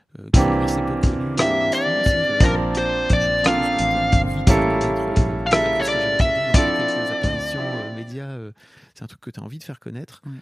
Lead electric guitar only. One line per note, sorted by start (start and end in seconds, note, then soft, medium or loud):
1.40 1.74 E5 medium
1.74 2.44 D5 medium
2.44 2.53 A#4 medium
2.78 3.12 C5 medium
3.13 3.47 D5 medium
3.47 4.19 F5 medium
5.47 5.52 F5 medium
5.53 5.80 E5 medium
5.81 5.87 C#5 medium
5.88 6.19 D5 medium
6.21 6.55 E5 medium
6.55 8.23 D5 medium